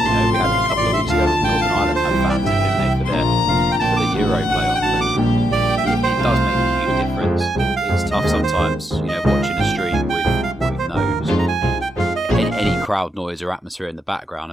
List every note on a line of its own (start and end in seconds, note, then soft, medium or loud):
0.00 0.37 C3 medium
0.00 0.30 A5 loud
0.05 0.38 A1 medium
0.05 0.38 A2 medium
0.05 0.38 F3 soft
0.05 0.39 A3 medium
0.05 0.39 A3 soft
0.05 0.39 C4 medium
0.05 0.39 F4 medium
0.05 1.10 C6 loud
0.34 0.41 G5 medium
0.38 0.72 A1 soft
0.38 0.72 A1 medium
0.38 0.72 A2 soft
0.38 0.71 C3 soft
0.38 0.72 F3 soft
0.38 0.72 A3 soft
0.38 0.73 A3 soft
0.38 0.73 C4 soft
0.38 0.73 F4 soft
0.44 0.66 F5 medium
0.69 1.06 C3 soft
0.69 0.72 E5 medium
0.74 1.06 A1 medium
0.74 1.07 A1 soft
0.74 1.07 A2 soft
0.74 1.06 F3 soft
0.74 1.07 A3 soft
0.74 1.07 C4 soft
0.74 1.07 F4 soft
0.74 1.08 F4 soft
0.74 0.91 D5 medium
0.93 1.00 E5 medium
1.07 1.40 D2 medium
1.07 1.41 D2 medium
1.07 1.39 D3 medium
1.07 1.40 F3 soft
1.07 1.40 A3 medium
1.07 1.41 A3 soft
1.07 1.40 D4 medium
1.07 1.41 F4 medium
1.07 1.25 F5 medium
1.07 2.03 A5 loud
1.11 1.42 F4 medium
1.27 1.42 A5 medium
1.40 1.74 A1 soft
1.40 1.74 A2 soft
1.40 1.73 D3 soft
1.40 1.74 F3 soft
1.40 1.75 A3 soft
1.40 1.75 D4 soft
1.40 1.75 F4 soft
1.40 1.60 G5 medium
1.44 1.75 F4 soft
1.61 1.92 F5 medium
1.74 2.08 D2 medium
1.74 2.08 D2 soft
1.74 2.08 D3 soft
1.74 2.08 F3 soft
1.74 2.09 A3 soft
1.74 2.09 D4 soft
1.74 2.09 F4 soft
1.95 2.29 C5 medium
2.03 2.12 A5 medium
2.09 2.42 C2 medium
2.09 2.43 C2 medium
2.09 2.10 C3 medium
2.09 2.41 C3 medium
2.09 2.42 E3 soft
2.09 2.43 G3 medium
2.09 2.43 C4 medium
2.09 2.43 E4 medium
2.09 2.95 G5 loud
2.13 2.44 E4 medium
2.29 2.36 D5 medium
2.43 2.76 G1 soft
2.43 2.77 G1 medium
2.43 2.77 G2 soft
2.43 2.74 C3 soft
2.43 2.76 E3 soft
2.43 2.77 G3 soft
2.43 2.77 C4 soft
2.43 2.77 E4 soft
2.43 2.93 E5 medium
2.76 3.10 C2 soft
2.76 3.11 C2 soft
2.76 2.77 C3 soft
2.76 3.10 C3 soft
2.76 3.10 E3 soft
2.76 3.11 G3 soft
2.76 3.11 C4 soft
2.76 3.11 E4 soft
2.80 3.11 E4 soft
3.06 3.43 D3 soft
3.06 3.15 C6 medium
3.11 3.44 A#1 medium
3.11 3.45 A#1 medium
3.11 3.44 A#2 medium
3.11 3.44 F3 soft
3.11 3.45 A#3 medium
3.11 3.45 A#3 soft
3.11 3.45 D4 medium
3.11 3.45 F4 medium
3.11 3.82 A#5 loud
3.45 3.79 F1 soft
3.45 3.79 F2 soft
3.45 3.77 D3 soft
3.45 3.79 F3 soft
3.45 3.79 A#3 soft
3.45 3.80 A#3 soft
3.45 3.79 D4 soft
3.45 3.79 F4 soft
3.45 3.80 F4 soft
3.45 3.71 F5 medium
3.72 3.76 G5 medium
3.79 4.13 A#1 soft
3.79 4.13 A#2 soft
3.79 4.12 D3 soft
3.79 4.13 F3 soft
3.79 4.13 A#3 soft
3.79 4.14 A#3 soft
3.79 4.13 D4 soft
3.79 4.13 F4 soft
3.79 4.14 F4 soft
3.79 4.16 G5 medium
3.79 3.98 A5 medium
3.97 4.13 D6 medium
4.13 4.47 A1 medium
4.13 4.47 A2 medium
4.13 4.45 D3 medium
4.13 4.47 F#3 soft
4.13 4.47 A3 medium
4.13 4.47 A3 soft
4.13 4.47 D4 medium
4.13 4.47 F#4 medium
4.13 5.16 F#5 medium
4.17 4.48 F#4 medium
4.47 4.81 A1 soft
4.47 4.81 A2 soft
4.47 4.80 D3 soft
4.47 4.81 F#3 soft
4.47 4.81 A3 soft
4.47 4.82 A3 soft
4.47 4.81 D4 soft
4.47 4.81 F#4 soft
4.47 4.82 F#4 soft
4.47 4.73 F#5 medium
4.75 4.78 G5 medium
4.81 5.15 A1 soft
4.81 5.15 A2 soft
4.81 5.13 D3 soft
4.81 5.15 F#3 soft
4.81 5.15 A3 soft
4.81 5.16 A3 soft
4.81 5.15 D4 soft
4.81 5.15 F#4 soft
4.81 5.16 F#4 soft
4.81 5.00 A5 medium
5.01 5.16 D6 medium
5.15 5.49 A#1 medium
5.15 5.49 A#2 medium
5.15 5.48 D3 medium
5.15 5.49 G3 medium
5.15 5.49 A#3 medium
5.15 5.49 A#3 soft
5.15 5.49 D4 medium
5.15 5.49 G4 medium
5.15 6.21 G5 medium
5.19 5.50 G4 medium
5.49 5.83 A#1 soft
5.49 5.83 A#1 medium
5.49 5.83 A#2 soft
5.49 5.82 D3 soft
5.49 5.83 G3 soft
5.49 5.83 A#3 soft
5.49 5.84 A#3 soft
5.49 5.83 D4 soft
5.49 5.83 G4 soft
5.49 5.75 D5 medium
5.53 5.84 G4 soft
5.77 5.85 E5 medium
5.83 6.17 A#1 soft
5.83 6.17 A#1 medium
5.83 6.17 A#2 soft
5.83 6.16 D3 soft
5.83 6.17 G3 soft
5.83 6.17 A#3 soft
5.83 6.17 D4 soft
5.83 6.17 G4 soft
5.83 6.18 G4 soft
5.83 5.94 F5 medium
6.03 7.01 C5 medium
6.19 6.51 C2 medium
6.19 6.51 C3 medium
6.19 6.51 F3 soft
6.19 6.51 A3 medium
6.19 6.52 A3 soft
6.19 6.51 C4 medium
6.19 6.52 F4 medium
6.19 6.87 F5 medium
6.52 6.86 C2 medium
6.52 6.86 C2 soft
6.52 6.86 C3 soft
6.52 6.85 F3 soft
6.52 6.86 A3 soft
6.52 6.86 C4 soft
6.52 6.86 F4 soft
6.52 6.87 F4 soft
6.86 7.20 C2 soft
6.86 7.20 C3 soft
6.86 7.19 D3 soft
6.86 7.19 G3 soft
6.86 7.20 C4 soft
6.86 7.20 D4 soft
6.86 7.20 E4 soft
6.86 7.21 E4 soft
6.86 7.19 G5 medium
7.21 7.36 F2 medium
7.21 7.36 F3 medium
7.21 7.35 G#3 medium
7.21 7.36 C4 medium
7.21 7.36 G#4 medium
7.40 7.55 G#5 medium
7.55 7.70 C2 soft
7.55 7.70 C2 medium
7.55 7.69 C3 soft
7.55 7.69 F3 soft
7.55 7.69 G#3 soft
7.55 7.70 C4 soft
7.55 7.70 G#4 soft
7.55 7.74 G5 medium
7.76 8.06 F5 medium
7.89 8.03 F2 medium
7.89 8.04 F2 medium
7.89 8.03 F3 medium
7.89 8.04 G#3 soft
7.89 8.04 C4 soft
7.89 8.04 G#4 medium
8.07 8.15 C2 soft
8.07 8.23 C#2 soft
8.11 8.41 D#5 medium
8.15 8.19 C#2 medium
8.15 8.23 D2 medium
8.23 8.38 D#2 medium
8.23 8.38 D#3 medium
8.23 8.38 G#3 medium
8.23 8.38 C4 medium
8.23 8.38 G#4 medium
8.43 8.74 C5 medium
8.57 8.72 D#2 soft
8.57 8.72 D#2 medium
8.57 8.72 D#3 soft
8.57 8.72 G#3 soft
8.57 8.72 C4 soft
8.57 8.72 G#4 soft
8.90 9.05 D#2 medium
8.90 9.06 D#2 soft
8.90 9.05 D#3 soft
8.90 9.05 G#3 soft
8.90 9.05 C4 soft
8.90 9.05 G#4 soft
9.08 9.24 D#5 medium
9.24 9.39 C#2 medium
9.24 9.39 C#3 medium
9.24 9.39 D#3 medium
9.24 9.39 G#3 medium
9.24 9.39 C#4 medium
9.24 9.39 F4 medium
9.24 9.41 D#5 medium
9.43 9.60 F5 medium
9.58 9.73 G#1 medium
9.58 9.73 G#1 soft
9.58 9.73 G#2 soft
9.58 9.73 D#3 soft
9.58 9.73 G#3 soft
9.58 9.73 C#4 soft
9.58 9.73 F4 soft
9.58 9.75 G5 medium
9.78 9.94 F5 medium
9.92 10.06 C#2 medium
9.92 10.06 C#2 soft
9.92 10.06 C#3 medium
9.92 10.06 D#3 soft
9.92 10.06 G#3 soft
9.92 10.06 C#4 soft
9.92 10.06 F4 medium
9.92 10.01 G#5 medium
10.10 10.41 G5 medium
10.25 10.40 C2 medium
10.25 10.40 C3 medium
10.25 10.40 F3 medium
10.25 10.40 G#3 medium
10.25 10.40 C4 medium
10.25 10.40 G#4 medium
10.43 10.51 F5 medium
10.59 10.74 C2 medium
10.59 10.74 C2 soft
10.59 10.75 C3 soft
10.59 10.74 E3 soft
10.59 10.74 A#3 soft
10.59 10.74 C4 soft
10.59 10.75 G4 soft
10.59 10.68 E5 medium
10.79 10.86 C5 medium
10.94 11.08 G1 medium
10.94 11.08 G2 soft
10.94 11.08 E3 soft
10.94 11.08 A#3 soft
10.94 11.08 C4 soft
10.94 11.09 G4 soft
10.94 11.19 A#4 medium
11.11 11.27 D#2 soft
11.16 11.20 D2 soft
11.21 11.24 D#2 medium
11.25 11.28 E2 medium
11.25 11.42 F2 medium
11.25 11.42 F3 medium
11.25 11.42 G#3 medium
11.25 11.42 C4 medium
11.25 11.42 D#4 medium
11.25 11.43 G#4 medium
11.29 11.43 F4 medium
11.39 11.45 A#5 medium
11.48 11.78 G#5 medium
11.62 11.76 C2 medium
11.62 11.76 C2 soft
11.62 11.76 C3 soft
11.62 11.76 F3 soft
11.62 11.76 G#3 soft
11.62 11.76 C4 soft
11.62 11.76 D#4 soft
11.62 11.76 F4 soft
11.62 11.77 G#4 soft
11.81 11.88 G5 medium
11.96 12.10 F2 medium
11.96 12.10 F2 soft
11.96 12.10 F3 soft
11.96 12.10 G#3 soft
11.96 12.10 C4 soft
11.96 12.10 D#4 soft
11.96 12.11 F4 soft
11.96 12.10 G#4 soft
11.96 12.13 F5 medium
12.16 12.30 D#5 medium
12.29 12.44 A#1 medium
12.29 12.43 A#2 medium
12.29 12.43 F3 medium
12.29 12.44 A#3 medium
12.29 12.44 C#4 medium
12.29 12.44 G#4 medium
12.34 12.37 C#5 medium
12.42 12.48 D#5 medium
12.51 12.85 F5 medium
12.63 12.78 F1 soft
12.63 12.78 F1 medium
12.63 12.78 F2 soft
12.63 12.77 F3 soft
12.63 12.78 A#3 soft
12.63 12.78 C#4 soft
12.63 12.78 G#4 soft